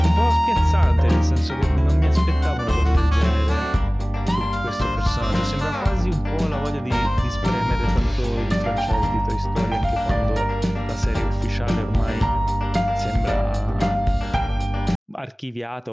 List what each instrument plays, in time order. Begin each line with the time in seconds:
Already playing: fingered electric bass D#2
0.03 tine electric piano G3 A#3 C#4 F4, harmonica A#5, muted clean electric guitar stroke, snare, closed hi-hat
0.17 clean electric guitar C#4 G4 A#4
0.30 closed hi-hat
0.44 muted clean electric guitar stroke
0.56 fingered electric bass D#2, clean electric guitar D#3 C#4 G4 A#4, kick, closed hi-hat
0.70 muted clean electric guitar stroke
0.82 upright piano A#4, muted clean electric guitar stroke, kick, closed hi-hat
0.97 tine electric piano G3 A#3 C#4 F4, upright piano C5
1.08 clean electric guitar D#3 C#4 G4 A#4, upright piano D#4 G4, snare, closed hi-hat
1.23 muted clean electric guitar stroke
1.36 muted clean electric guitar stroke, snare, closed hi-hat
1.50 clean electric guitar C#4 G4 A#4
1.62 fingered electric bass D2, clean electric guitar D3 A3 C4 F#4, kick, closed hi-hat
1.76 tine electric piano F#3 A3 C4 E4, muted clean electric guitar stroke
1.88 muted clean electric guitar stroke, closed hi-hat
2.02 clean electric guitar A3 C4 F#4
2.15 harmonica C6, muted clean electric guitar stroke, snare, closed hi-hat
2.29 tine electric piano F#3 A3 C4 D4, clean electric guitar A3 C4 F#4
2.42 harmonica F#5, closed hi-hat
2.56 harmonica D5, muted clean electric guitar stroke
2.67 fingered electric bass D2, clean electric guitar D3 A3 C4 F#4, tine electric piano F#3 A3 C4 E4, harmonica C5, kick, closed hi-hat
2.82 harmonica F#4, muted clean electric guitar stroke, snare
2.95 harmonica D4, muted clean electric guitar stroke, kick, closed hi-hat
3.11 harmonica C#4
3.20 clean electric guitar D3 A3 C4 F#4, tine electric piano F#3 A3 C4 E4, harmonica C4, snare, closed hi-hat
3.35 muted clean electric guitar stroke
3.46 tine electric piano F#3 A3 C4 F#4, harmonica D4, muted clean electric guitar stroke, snare, closed hi-hat
3.62 clean electric guitar A3 C4 F#4
3.73 fingered electric bass G1, clean electric guitar G2 G3 A#3 D4, kick, closed hi-hat
3.88 muted clean electric guitar stroke
3.99 tine electric piano G3 A#3 D4 G4, muted clean electric guitar stroke, closed hi-hat
4.14 clean electric guitar G3 A#3 D4
4.26 tine electric piano G3 A#3 D4 G4, harmonica C6, muted clean electric guitar stroke, snare, closed hi-hat
4.41 clean electric guitar G3 A#3 D4
4.53 harmonica F5, closed hi-hat
4.68 harmonica D5, muted clean electric guitar stroke
4.79 fingered electric bass G1, clean electric guitar G2 G3 A#3 D4, harmonica C5, kick, closed hi-hat
4.94 harmonica F4, muted clean electric guitar stroke
5.06 harmonica D4, muted clean electric guitar stroke, kick, closed hi-hat
5.20 tine electric piano G3 A#3 D4 G4, harmonica C4
5.32 clean electric guitar G2 G3 A#3 D4, harmonica C4, snare, closed hi-hat
5.47 muted clean electric guitar stroke
5.59 harmonica D4, muted clean electric guitar stroke, closed hi-hat
5.73 clean electric guitar G3 A#3 D4
5.85 fingered electric bass G1, clean electric guitar G2 G3 A#3 D4, kick, closed hi-hat
5.99 tine electric piano G3 A#3 D4 G4, muted clean electric guitar stroke
6.11 muted clean electric guitar stroke, closed hi-hat
6.25 clean electric guitar G3 A#3 D4
6.38 muted clean electric guitar stroke, snare, closed hi-hat
6.52 tine electric piano G3 A#3 D4 G4, clean electric guitar G3 A#3 D4
6.65 closed hi-hat
6.78 muted clean electric guitar stroke
6.90 fingered electric bass G1, clean electric guitar G2 G3 A#3 D4, tine electric piano G3 A#3 D4 G4, harmonica A#4, closed hi-hat
7.05 harmonica C5, muted clean electric guitar stroke
7.17 harmonica D5, muted clean electric guitar stroke, kick, closed hi-hat
7.43 fingered electric bass A1, clean electric guitar G2 G3 A#3 D4, tine electric piano G3 A#3 D4 E4, harmonica A#4, snare, closed hi-hat
7.58 muted clean electric guitar stroke
7.70 fingered electric bass G1, tine electric piano G3 A#3 D4 A4, muted clean electric guitar stroke, kick
7.84 clean electric guitar G3 A#3 D4, snare
7.96 fingered electric bass G1, clean electric guitar G2 G3 A#3 D4, kick, crash
8.11 muted clean electric guitar stroke
8.23 tine electric piano G3 A#3 D4 G4, muted clean electric guitar stroke, closed hi-hat
8.37 clean electric guitar G3 A#3 D4
8.50 tine electric piano G3 A#3 D4 G4, upright piano D5, muted clean electric guitar stroke, snare, closed hi-hat
8.64 clean electric guitar G3 A#3 D4, upright piano F5
8.77 upright piano G5, open hi-hat
8.88 upright piano A5, muted clean electric guitar stroke, kick
8.93 upright piano A#5
9.02 fingered electric bass G1, clean electric guitar G2 G3 A#3 D4, closed hi-hat
9.17 muted clean electric guitar stroke
9.29 muted clean electric guitar stroke, closed hi-hat
9.44 tine electric piano G3 A#3 D4 G4
9.55 clean electric guitar G2 G3 A#3 D4, snare, closed hi-hat
9.70 upright piano G5, muted clean electric guitar stroke, snare
9.82 upright piano F5, muted clean electric guitar stroke, kick, open hi-hat
9.96 clean electric guitar G3 A#3 D4
10.09 fingered electric bass G1, clean electric guitar G2 G3 A#3 D4, upright piano D5, kick, closed hi-hat
10.23 tine electric piano G3 A#3 D4 G4, muted clean electric guitar stroke
10.35 upright piano A#4, muted clean electric guitar stroke, closed hi-hat
10.49 clean electric guitar G3 A#3 D4
10.61 muted clean electric guitar stroke, snare, closed hi-hat
10.75 tine electric piano G3 A#3 D4 G4, clean electric guitar G3 A#3 D4
10.89 open hi-hat
11.03 muted clean electric guitar stroke, kick
11.14 fingered electric bass G1, clean electric guitar G2 G3 A#3 D4, tine electric piano G3 A#3 D4 G4, closed hi-hat
11.29 muted clean electric guitar stroke
11.41 muted clean electric guitar stroke, closed hi-hat
11.67 clean electric guitar G2 G3 A#3 D4, tine electric piano G3 A#3 D4 G4, snare, closed hi-hat
11.82 muted clean electric guitar stroke
11.94 tine electric piano G3 A#3 D4 G4, muted clean electric guitar stroke, kick, open hi-hat
12.08 clean electric guitar G3 A#3 D4
12.20 fingered electric bass G1, clean electric guitar G2 G3 A#3 D4, upright piano A#5, kick, closed hi-hat
12.35 muted clean electric guitar stroke
12.47 tine electric piano G3 A#3 D4 G4, muted clean electric guitar stroke, closed hi-hat
12.61 clean electric guitar G3 A#3 D4
12.73 tine electric piano G3 A#3 D4 G4, upright piano F5, muted clean electric guitar stroke, snare, closed hi-hat
12.88 clean electric guitar G3 A#3 D4
13.01 open hi-hat
13.15 muted clean electric guitar stroke, kick
13.26 fingered electric bass G1, clean electric guitar G2 G3 A#3 D4, upright piano D5, closed hi-hat
13.41 muted clean electric guitar stroke
13.53 muted clean electric guitar stroke, closed hi-hat
13.67 tine electric piano G3 A#3 D4 G4
13.80 clean electric guitar G2 G3 A#3 D4, upright piano F5, snare, closed hi-hat
13.94 muted clean electric guitar stroke
14.07 muted clean electric guitar stroke, kick, open hi-hat
14.21 clean electric guitar G3 A#3 D4
14.33 fingered electric bass G1, clean electric guitar G2 G3 A#3 D4, upright piano G5, kick, closed hi-hat
14.48 tine electric piano G3 A#3 D4 G4, muted clean electric guitar stroke
14.60 muted clean electric guitar stroke, closed hi-hat
14.74 clean electric guitar G3 A#3 D4
14.86 muted clean electric guitar stroke, snare, closed hi-hat